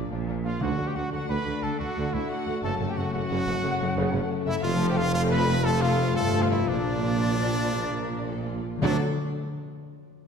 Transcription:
Already playing: A#2 F3 A#3 F4 F5
0.10 A#1 A#2 F3 A#3 D4 F4
0.27 F3 A#3 D4 F4 F5
0.44 F3 A#3 D4 F4 F5
0.60 D2 D3 A3 D4 F#4 F#5
0.78 D2 D3 D4
0.87 G4 G5
0.95 D2 D3 A3 F#4 F#5
1.12 D2 D3 F#4 F#5
1.29 D2 D3 B4 D5 B5
1.45 D2 D3 F#4
1.62 D2 D3 A4 A5
1.79 D2 D3 D4 F#4 F#5
1.96 D2 D3 A3
2.12 D2 D3 E4 F#4 E5
2.29 F#4 D5 F#5
2.46 D2 D3 F#4
2.63 F#1 F#2 C#3 A3 C#4 A4 A5
2.80 F#1 F#2 C#3
2.89 G4 G5
2.96 F#1 F#2 C#3 A3 F#4 F#5
3.13 F#1 F#2 C#3 F#4 A4 F#5
3.30 F#1 F#2 C#3 C#5
3.47 F#1 F#2 C#3 A4
3.63 F#1 F#2 C#3
3.80 F#1 F#2 C#3
3.96 F#1 F#2 C#3 A3
4.13 F#1 F#2 C#3 A4
4.30 C#5
4.46 F#1 F#2 C#3 E4 A4 E5
4.62 F1 F2 F3 A3 C4 F4 A4 F5
4.79 C3
4.89 G4 G5
4.96 A3 F4 F5
5.13 F3 A3 C4 F4 A4 F5
5.30 B4 F5 B5
5.47 F4
5.64 F2 F3 A3 C4 A4 A5
5.80 C3 F4 F5
5.98 A3
6.15 G1 G2 F3 A3 C4 F4 A4 A5
6.32 F5
6.41 F4 F5
6.49 E4 F4 E5
6.67 A#1 A#2 F3 A#3 D4 F4 D5
6.85 F3
7.02 A#3
7.20 F4
7.38 F5
7.47 G4
7.56 F4
7.74 A#2 F4
7.91 F3 A#4
8.28 F4 A4
8.45 F4 F5
8.64 F4
8.76 D3 A3
8.81 D2 D3 F#3 A3 D4 F#4 A4 D5
8.86 D5 F#5

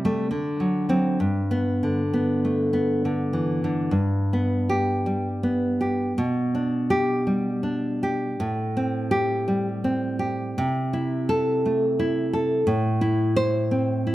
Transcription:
Already playing: C3
0.05 G3 A3
0.31 D3
0.60 F#3
0.89 F#3 C4
1.20 G2
1.51 B3
1.83 D3
2.14 B3
2.45 A3
2.73 B3
3.05 D3
3.33 E3
3.64 D3
3.91 G2
4.33 B3
4.69 G4
5.06 G3
5.43 B3
5.81 G4
6.18 B2
6.55 D4
6.90 G4
7.27 G3
7.63 D4
8.03 G4
8.40 A2
8.77 C4
9.11 G4
9.48 G3
9.84 C4
10.19 G4
10.58 C3
10.93 E4
11.29 A4
11.66 A3
11.99 E4
12.33 A4
12.67 A2
13.01 E4
13.36 C5
13.71 C4
14.07 E4

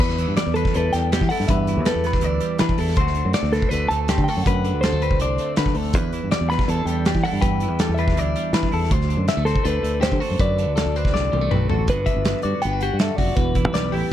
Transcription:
Already playing: D3
0.00 E2 B4
0.09 snare
0.18 E3, closed hi-hat
0.28 G2
0.36 G3 D5, snare, closed hi-hat
0.46 E2
0.54 D4 A4 B4, closed hi-hat
0.65 kick, snare
0.74 E2 E3 A4 B4, closed hi-hat
0.93 E2 G3 G5, snare, closed hi-hat
1.12 B3 G4, snare, closed hi-hat
1.21 E3 D4, kick, snare
1.29 E4 A4 F#5, open hi-hat
1.40 G2, snare
1.48 E2 G2 B4 E5, kick, closed hi-hat
1.67 E3, closed hi-hat
1.76 E2
1.85 G3 A4 B4, snare, closed hi-hat
1.95 E2
2.04 B3 B4, snare, closed hi-hat
2.13 D4, kick, snare
2.21 D2 E3 D5, closed hi-hat
2.40 G3, closed hi-hat
2.58 E3 D4 B4, snare, closed hi-hat
2.69 kick
2.78 E2 E4 A4, open hi-hat
2.88 snare
2.96 D2 D3 A3 C5, kick, closed hi-hat
3.00 C4 F#4
3.07 snare
3.15 D3, closed hi-hat
3.25 F#2
3.33 A3 D5, snare, closed hi-hat
3.43 D2, snare
3.53 C4 A4 B4, snare, closed hi-hat
3.62 kick
3.69 D2 A4 B4, closed hi-hat
3.73 D3
3.88 D2 A3 A5, closed hi-hat
4.08 C4 G4, snare, closed hi-hat
4.18 D3, kick
4.24 G5
4.28 F#4 A4, open hi-hat
4.37 F#2
4.43 F#2 F#5, kick, closed hi-hat
4.47 D2 B4
4.64 D3, closed hi-hat
4.74 D2
4.81 G3 A4 C5, snare, closed hi-hat
4.93 D2 A3
5.02 C4 B4, closed hi-hat
5.11 kick
5.20 C2 D3 D5, closed hi-hat
5.38 A3, closed hi-hat
5.56 D3 B4, snare, closed hi-hat
5.66 kick, snare
5.75 D2 A4, open hi-hat
5.93 E2 B4, kick, closed hi-hat
6.13 E3, closed hi-hat
6.23 G2
6.31 G3 D5, snare, closed hi-hat
6.41 E2
6.50 D4 B4 B5, snare, closed hi-hat
6.59 kick, snare
6.68 E2 E3 A4 A5, closed hi-hat
6.85 E2 G3 G5, closed hi-hat
7.05 D4 G4, snare, closed hi-hat
7.15 E3, kick, snare
7.24 E4 A4 F#5, open hi-hat
7.33 G2
7.41 E2 G2 B4 G5, kick, closed hi-hat
7.60 E3, closed hi-hat
7.70 E2
7.79 G3 A4, snare, closed hi-hat
7.89 E2
7.94 E5, closed hi-hat
7.99 D4 B4
8.08 kick, snare
8.17 D2 E3 D5, closed hi-hat
8.36 G3, closed hi-hat
8.53 E3 D4 B4, snare, closed hi-hat
8.63 kick, snare
8.72 E2 E4 A4, open hi-hat
8.84 snare
8.90 D2 C5, kick, closed hi-hat
9.01 snare
9.09 D3, closed hi-hat
9.17 F#2
9.28 G3 E5, snare, closed hi-hat
9.37 D2 A3
9.45 C4 A4 C5, snare, closed hi-hat
9.55 kick
9.64 D2 D3 A4 B4, closed hi-hat
9.83 D2 A3, closed hi-hat
10.01 C4 G4 C5, snare, closed hi-hat
10.12 D3, kick
10.20 F#4 A4, open hi-hat
10.31 F#2
10.39 D2 F#2 B4 D5, kick, closed hi-hat
10.58 D3, closed hi-hat
10.66 D2
10.76 A3 A4, snare, closed hi-hat
10.86 D2
10.96 C4 B4, closed hi-hat
11.05 kick, snare
11.14 C2 D3 D5, snare
11.32 C2 G3, high tom
11.41 A3
11.51 B1 C4 B4, mid tom
11.70 A1 F#4 A4, floor tom
11.88 G1 G2 D3 B3 D4 F#4 B4, kick, closed hi-hat
12.06 D3 E5, kick, closed hi-hat
12.16 G1
12.25 B3, snare, closed hi-hat
12.42 G2 F#4 D5, closed hi-hat
12.62 G1 B3 B4 G5, closed hi-hat
12.73 D4
12.81 F#4 G4 F#5, closed hi-hat
12.94 G2
12.99 G2 A4 E5, snare, closed hi-hat
13.16 F1 F#2 F#4 D5, kick, open hi-hat
13.36 E1 E2 B4, kick, closed hi-hat
13.55 E3, kick, closed hi-hat
13.65 B1
13.74 G3 D5, snare, closed hi-hat
13.92 A1 E4 G4, open hi-hat

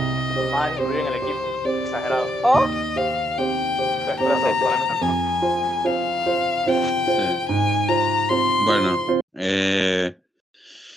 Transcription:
Already playing: C2 D#5
0.36 G4 C5
0.79 C4 G4 C5
1.22 G4 C5
1.65 C4 G4 C5 D5
2.09 G4 C5
2.54 D#2 D#5
2.96 G4 C5 F5
3.38 C4 G4 C5 G5
3.78 G4 C5
4.20 C4 G4 C5 A#5
4.61 G4 C5
5.01 F2 G#5
5.42 F4 C5
5.84 C4 F4 C5 F5
6.26 F4 C5
6.67 C4 F4 C5 G5
7.07 F4 C5
7.49 G#2 G#5
7.88 F4 C5 A#5
8.29 C4 F4 C5 C6
8.69 F4 C5
9.08 C4 F4 C5

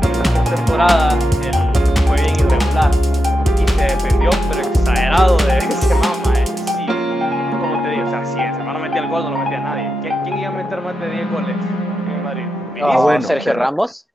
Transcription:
0.02 A#1 C#3 A#3 C#4 F4 F5, kick, closed hi-hat
0.14 closed hi-hat
0.25 A#2, kick, snare, clap, closed hi-hat
0.35 G5, closed hi-hat
0.46 G#5, closed hi-hat
0.57 closed hi-hat
0.66 A#1 A#3 C#4 F4, kick, closed hi-hat
0.78 A#5
0.89 G#5, snare, clap, closed hi-hat
1.00 closed hi-hat
1.09 A#3 C#4 F4, closed hi-hat
1.21 F5, closed hi-hat
1.32 A#1, kick, closed hi-hat
1.43 closed hi-hat
1.53 F2 G5, closed hi-hat
1.64 A#1
1.73 C#2 G#3 C#4 F4 F5, kick, closed hi-hat
1.85 closed hi-hat
1.96 C#2, kick, snare, clap, closed hi-hat
2.07 G5, closed hi-hat
2.17 G#5, closed hi-hat
2.28 F2, closed hi-hat
2.38 C#2 G#3 C#4 F4, kick, closed hi-hat, open hi-hat
2.50 A#5, closed hi-hat
2.60 G#5, snare, clap, closed hi-hat
2.71 closed hi-hat
2.81 C#2 G#3 C#4 F4, kick, closed hi-hat
2.92 F5, closed hi-hat
3.03 closed hi-hat
3.14 closed hi-hat
3.24 G5, closed hi-hat
3.45 F1 F3 G#3 F4 G4 F5, kick, closed hi-hat
3.57 closed hi-hat
3.68 F1, kick, snare, clap, closed hi-hat
3.78 G5, closed hi-hat
3.89 G#5, closed hi-hat
3.99 closed hi-hat
4.09 F1 G#3 F4 G4, kick, closed hi-hat
4.21 A#5
4.32 G#5, snare, clap, closed hi-hat
4.43 closed hi-hat
4.52 G#3 F4 G4, closed hi-hat
4.63 F5, closed hi-hat
4.75 F1, kick, closed hi-hat
4.86 closed hi-hat
4.96 G5, closed hi-hat
5.16 G#3 F4 G4 F5, kick, closed hi-hat
5.28 closed hi-hat
5.39 kick, snare, clap, closed hi-hat
5.50 G5, closed hi-hat
5.60 G#5, closed hi-hat
5.71 closed hi-hat
5.81 G#3 F4 G4, kick, open hi-hat
5.92 A#5
6.03 G#5, snare, clap, closed hi-hat
6.14 closed hi-hat
6.23 G#3 F4 G4, kick, closed hi-hat
6.35 F5, closed hi-hat
6.46 closed hi-hat
6.57 closed hi-hat
6.67 G5, closed hi-hat
6.88 C#3 A#3 C#4 F4 F5
7.21 G5
7.32 G#5
7.52 A#3 C#4 F4
7.64 A#5
7.75 G#5
7.95 A#3 C#4 F4
8.07 F5
8.39 G5
8.60 G#3 F5
8.92 G5
9.03 G#5
9.35 A#5
9.46 G#5
9.78 F5
10.10 G5
10.32 F3 G3 G#3 G#5

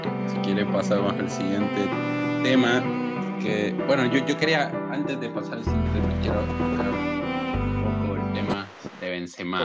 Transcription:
0.04 C3 G3 A3 B3
0.35 C3 A3 B3
0.67 C3 A3 B3
0.98 C3 A3 B3
1.30 C3 A3 B3
1.60 C3 A3 B3 C4
1.91 B2 E3 G3 B3 D4
2.23 B2 E3 G3 B3
2.53 B2 E3 G3 B3 C4
2.84 D#3 F#3 B3
3.16 D#3 F#3 G3 B3
3.47 D#3 F#3 B3
3.78 E3 G3 D4
4.11 E3 G3 D4
4.41 E3 G3 D4
4.72 E3 G3 D4
5.04 E3 G3 D4
5.35 E3 G3 D4
5.66 E1 E3 G3 A3 B3
5.97 E3 G3 B3
6.28 E3 G3 B3
6.59 E3 G3 B3
6.92 E3 G3 B3 D4
7.22 E3 G3 B3 C4
7.53 G1 G3 A3 B3
7.85 G3 A3 B3
8.16 G3 A3 B3
8.48 G3 A3 B3, snare

